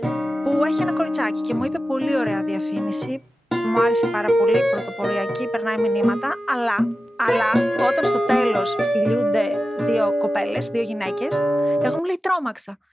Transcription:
0.00 0.72 D#3 medium
0.00 2.99 G3 medium
0.00 0.52 F5 medium
0.04 0.79 C#4 medium
0.04 0.51 D#4 medium
0.52 2.00 D#4 soft
0.78 1.48 D#3 medium
0.78 2.75 C#4 soft
1.52 2.22 D#3 medium
2.01 2.99 D#4 soft
2.26 2.97 D#3 medium
2.76 2.99 C#4 soft
3.01 3.72 D#3 medium
3.51 3.77 F4 loud
3.76 4.47 D#3 medium
3.76 4.02 A#4 medium
4.03 4.28 F4 medium
4.28 4.53 A#4 medium
4.53 5.23 D#3 medium
4.53 4.77 C#5 loud
4.77 5.03 F5 medium
5.02 5.77 A#4 soft
5.02 6.04 D#5 medium
5.29 5.98 D#3 medium
5.78 6.07 A#4 soft
6.03 6.73 A#3 medium
6.03 7.27 G#4 medium
6.78 7.48 A#3 medium
7.27 7.53 F4 medium
7.27 7.53 C#5 medium
7.53 8.23 A#3 medium
7.53 7.77 F4 medium
7.53 7.77 C#5 loud
7.78 8.02 F4 medium
7.78 8.04 C#5 medium
8.03 8.28 G#4 medium
8.03 8.28 F5 medium
8.29 9.00 A#3 medium
8.29 8.53 G#4 medium
8.29 8.54 F5 loud
8.54 8.79 G#4 medium
8.54 8.78 F5 medium
8.79 11.05 D5 loud
9.05 9.75 A#2 medium
9.05 9.78 D4 medium
9.53 11.04 G#4 soft
9.79 10.49 A#2 medium
9.79 11.99 D4 soft
10.55 11.25 A#2 medium
11.05 11.99 G#4 soft
11.31 11.80 D3 medium
11.81 11.99 D#3 medium

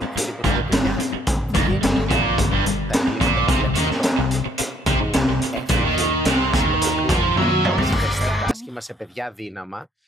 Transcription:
0.01 muted fingered electric bass stroke soft
0.01 muted overdriven electric guitar stroke medium
0.01 muted distorted electric guitar stroke medium
0.15 muted fingered electric bass stroke soft
0.15 muted distorted electric guitar stroke medium
0.15 muted overdriven electric guitar stroke medium
0.15 closed hi-hat loud
0.44 0.57 G1 loud
0.44 0.56 G2 loud
0.44 kick loud
0.44 closed hi-hat medium
0.58 muted distorted electric guitar stroke medium
0.58 muted overdriven electric guitar stroke soft
0.72 0.84 G1 medium
0.72 0.84 G2 medium
0.72 snare loud
0.72 closed hi-hat loud
0.85 0.98 G1 medium
0.85 0.97 G2 medium
0.98 muted distorted electric guitar stroke medium
0.98 muted overdriven electric guitar stroke medium
0.98 closed hi-hat medium
1.13 muted distorted electric guitar stroke medium
1.13 muted fingered electric bass stroke soft
1.13 muted overdriven electric guitar stroke medium
1.27 kick loud
1.27 closed hi-hat loud
1.54 1.68 F1 loud
1.54 1.67 F2 loud
1.54 kick loud
1.54 closed hi-hat medium
1.68 1.82 G1 medium
1.68 1.81 G2 medium
1.82 1.96 G1 medium
1.82 1.95 G2 medium
1.82 snare loud
1.82 closed hi-hat loud
1.96 2.10 G1 medium
1.96 2.10 G2 medium
2.09 2.36 A#1 loud
2.09 2.37 A#2 loud
2.09 kick loud
2.09 closed hi-hat medium
2.37 2.51 G1 medium
2.37 2.50 G2 medium
2.37 kick loud
2.37 closed hi-hat loud
2.51 2.65 G1 loud
2.51 2.64 G2 loud
2.66 2.91 G1 medium
2.66 2.88 G2 medium
2.66 closed hi-hat medium
2.93 snare loud
2.93 closed hi-hat medium
3.07 muted distorted electric guitar stroke medium
3.07 muted fingered electric bass stroke soft
3.07 muted overdriven electric guitar stroke medium
3.20 3.47 A#1 medium
3.20 3.47 A#2 loud
3.20 kick loud
3.20 closed hi-hat medium
3.48 3.61 C2 loud
3.48 3.62 C3 loud
3.48 kick loud
3.48 closed hi-hat medium
3.63 3.76 C2 medium
3.63 3.76 C3 medium
3.75 3.89 D#2 loud
3.75 3.89 D#3 medium
3.75 closed hi-hat medium
3.91 muted overdriven electric guitar stroke medium
3.91 muted distorted electric guitar stroke medium
3.91 muted fingered electric bass stroke soft
3.91 snare soft
4.03 snare medium
4.03 closed hi-hat medium
4.18 4.44 C2 medium
4.18 4.40 C3 medium
4.31 closed hi-hat medium
4.46 muted overdriven electric guitar stroke medium
4.46 muted distorted electric guitar stroke medium
4.58 muted overdriven electric guitar stroke medium
4.58 muted fingered electric bass stroke soft
4.58 muted distorted electric guitar stroke medium
4.58 closed hi-hat loud
4.86 5.00 C2 medium
4.86 5.00 C3 loud
4.86 kick loud
4.86 closed hi-hat medium
5.01 muted overdriven electric guitar stroke medium
5.01 muted distorted electric guitar stroke medium
5.01 muted fingered electric bass stroke soft
5.13 5.28 C2 medium
5.13 5.28 C3 medium
5.13 snare loud
5.13 closed hi-hat medium
5.29 5.42 C2 medium
5.29 5.41 C3 medium
5.42 muted distorted electric guitar stroke medium
5.42 muted overdriven electric guitar stroke medium
5.42 closed hi-hat medium
5.56 muted distorted electric guitar stroke medium
5.56 muted fingered electric bass stroke soft
5.56 muted overdriven electric guitar stroke medium
5.68 5.83 A#1 medium
5.68 5.83 A#2 loud
5.68 kick loud
5.68 closed hi-hat loud
5.84 6.23 D#2 medium
5.84 6.25 D#3 loud
5.97 closed hi-hat medium
6.25 6.51 C2 medium
6.25 6.53 C3 medium
6.25 snare loud
6.25 closed hi-hat loud
6.53 7.05 D#2 medium
6.53 7.08 D#3 loud
6.53 kick loud
6.53 closed hi-hat medium
6.81 closed hi-hat loud
7.09 7.35 F2 medium
7.09 7.36 F3 medium
7.09 kick loud
7.09 closed hi-hat medium
7.36 7.75 F#2 medium
7.36 7.78 F#3 loud
7.36 7.65 E5 loud
7.36 high tom medium
7.65 8.48 D5 medium
7.65 mid tom medium
7.77 7.91 C2 medium
7.77 7.92 C3 loud
7.77 floor tom medium
7.92 8.10 G1 medium
7.92 kick loud
7.92 crash medium
8.19 8.38 G1 medium
8.19 closed hi-hat medium
8.47 8.51 G1 medium

